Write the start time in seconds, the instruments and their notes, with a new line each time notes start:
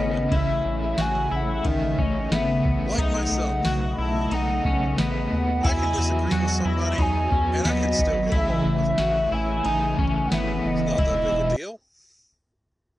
Already playing: analog synth pad C#3 A3 C#4, overdriven electric guitar A3 C#4 E4 G#4, clean electric guitar B3, soft synth lead D#5
0.00 analog synth bass G#1
0.29 analog synth bass A1, overdriven electric guitar A3 C#4, clean electric guitar E4, kick, ride
0.35 overdriven electric guitar E4 G#4, soft synth lead E5
0.65 analog synth bass A1
0.98 analog synth bass A1, clean electric guitar F#4, soft synth lead G#5, snare, ride, tambourine
1.31 analog synth bass A1, clean electric guitar E4
1.36 soft synth lead F#5
1.63 analog synth bass A1, clean electric guitar D#3, overdriven electric guitar A3 C#4, kick, ride
1.68 overdriven electric guitar G#4, soft synth lead E5
1.98 analog synth bass A1, clean electric guitar C#4, soft synth lead D#5, kick
2.30 analog synth bass G#1, overdriven electric guitar A3 C#4, clean electric guitar B3, snare, ride, tambourine
2.34 overdriven electric guitar E4 G#4, soft synth lead E5
2.65 analog synth bass A1, kick
2.95 analog synth bass B1, overdriven electric guitar B2, clean electric guitar D#4, analog synth pad D#5, kick, ride
2.99 overdriven electric guitar A3 B3 D#4, soft synth lead F#5
3.32 analog synth bass B1
3.65 analog synth bass B1, clean electric guitar F#4, snare, ride, tambourine
3.93 soft synth lead B5
3.98 analog synth bass B1, clean electric guitar E4, soft synth lead A5
4.29 analog synth bass B1, overdriven electric guitar A3 B3, clean electric guitar D#4, ride
4.34 overdriven electric guitar D#4 G#4, soft synth lead F#5
4.65 analog synth bass B1, clean electric guitar C#4, kick
4.97 analog synth bass A1, overdriven electric guitar A3 B3, clean electric guitar B3, snare, ride, tambourine
5.01 overdriven electric guitar D#4 G#4, soft synth lead F#5
5.32 analog synth bass D#2
5.62 analog synth bass E2, overdriven electric guitar E3 F#3, analog synth pad F#3 F#4 D#5, clean electric guitar E4, kick, ride
5.67 overdriven electric guitar B3 D#4, soft synth lead G#5
5.72 overdriven electric guitar G#4
5.98 analog synth bass E2
6.31 analog synth bass E2, clean electric guitar F#4, snare, ride, tambourine
6.65 analog synth bass E2, clean electric guitar E4, soft synth lead B5
6.96 analog synth bass E2, overdriven electric guitar F#3 B3, clean electric guitar D#4, kick, ride
7.01 overdriven electric guitar D#4 G#4, soft synth lead G#5
7.32 analog synth bass E2, clean electric guitar C#4, kick
7.63 analog synth bass D#2, overdriven electric guitar F#3 B3, clean electric guitar B3, snare, ride, tambourine
7.67 overdriven electric guitar D#4 G#4, soft synth lead D#5
7.99 analog synth bass G#1, kick
8.29 analog synth bass A1, analog synth pad C#3 E3 A3, overdriven electric guitar A3 C#4 E4, clean electric guitar E4, kick, ride
8.34 overdriven electric guitar G#4, soft synth lead E5
8.65 analog synth bass A1
8.96 analog synth bass A1, overdriven electric guitar A3 C#4, clean electric guitar F#4, snare, ride, tambourine
9.00 overdriven electric guitar E4 G#4
9.32 analog synth bass A1, clean electric guitar E4, soft synth lead G#5
9.63 analog synth bass A1, overdriven electric guitar A3 C#4, clean electric guitar D#4, ride
9.67 overdriven electric guitar E4 G#4
9.98 analog synth bass A1, clean electric guitar C#4, kick
10.28 overdriven electric guitar A3, soft synth lead F#5
10.32 analog synth bass G#1, clean electric guitar B3, overdriven electric guitar C#4 E4, soft synth lead E5, snare, ride, tambourine
10.36 overdriven electric guitar G#4
10.65 analog synth bass F#1, soft synth lead D#5
10.96 analog synth bass E1, analog synth pad B2 B3, overdriven electric guitar E3 G#3, clean electric guitar E4, kick, ride
11.01 overdriven electric guitar B3 D#4
11.05 overdriven electric guitar G#4
11.32 analog synth bass E1